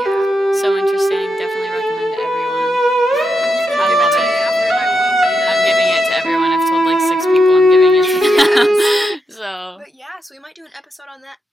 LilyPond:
\new Staff \with { instrumentName = "Viola" } { \time 3/4 \key b \minor \tempo 4 = 59 g'4 a'4 b'4 | e''8 d''8 e''8 fis''8 e''4 | \key e \lydian e'4 fis'4 gis'4 | }